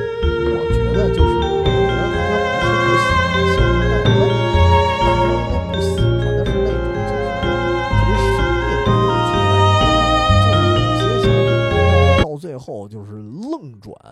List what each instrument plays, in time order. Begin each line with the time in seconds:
Already playing: viola A#4
0.22 upright bass D#2, vibraphone F4
0.46 frame drum
0.70 upright bass A#1, frame drum
0.94 vibraphone G4
1.18 upright bass D#2, vibraphone F4, flute A#5
1.42 vibraphone G4, flute G5
1.65 upright bass A#1, harmonium G#3 C4 C#4, vibraphone G4, viola C5, frame drum
1.89 vibraphone F4, frame drum
2.14 upright bass F2, vibraphone G#4, flute F5, frame drum
2.61 upright bass A#1, vibraphone F4, flute C#6
2.86 frame drum
3.10 upright bass F2, flute C6, frame drum
3.34 vibraphone G4
3.57 upright bass A#1, vibraphone F4
3.82 vibraphone G#4
4.05 upright bass A#1, harmonium A#2 G#3, vibraphone G4, viola C#5, flute A#5, frame drum
4.30 vibraphone F4
4.54 upright bass F2, vibraphone G#4, frame drum
5.01 upright bass A#1, vibraphone F4, frame drum
5.25 frame drum
5.49 upright bass F2, frame drum
5.73 vibraphone G4, frame drum
5.98 upright bass A#1, vibraphone F4
6.22 vibraphone G#4, frame drum
6.46 upright bass A#1, harmonium F3 C4 C#4, vibraphone G4, viola C5, frame drum
6.70 vibraphone F4, frame drum
6.94 upright bass G#1, vibraphone G#4, flute G5
7.18 flute F5
7.42 upright bass A#1, vibraphone F4, flute G#5, frame drum
7.90 upright bass G#1, flute A#5
8.15 vibraphone G4, frame drum
8.37 upright bass A#1, vibraphone F4, flute G#5
8.60 vibraphone G#4, flute A#5
8.85 upright bass A#1, harmonium A#3 D#4, vibraphone G4, viola D#5, flute C6, frame drum
9.08 vibraphone F4, flute A#5, frame drum
9.34 upright bass G2, vibraphone G4
9.79 upright bass A#1, vibraphone D#4, flute G5, frame drum
10.27 upright bass G2, flute D#5
10.52 vibraphone F4, frame drum
10.76 upright bass A#1, vibraphone D#4
11.00 vibraphone G4
11.23 upright bass A#1, harmonium A#2 G#3 C#4, vibraphone G4, viola C#5, frame drum
11.47 vibraphone F4, frame drum
11.71 upright bass F2, vibraphone G#4, flute G5
11.94 flute F5
12.18 upright bass A#1, vibraphone F4, flute G#5, frame drum